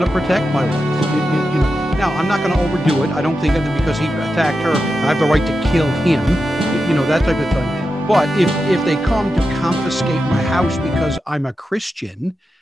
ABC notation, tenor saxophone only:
X:1
M:6/8
L:1/16
Q:3/8=64
K:C
V:1 name="Tenor saxophone"
E4 ^F6 F2 | G4 D4 z2 E2- | E4 G6 E2 | D4 D6 E2- |
E2 z2 D6 D2 | C6 E3 D E2 |]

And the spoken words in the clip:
to protect my wife. You, you, you know. Now I'm not going to overdo it. I don't think that because he attacked her, I have the right to kill him. You, yeah. you know that type of thing. But if if they come to confiscate my house because I'm a Christian,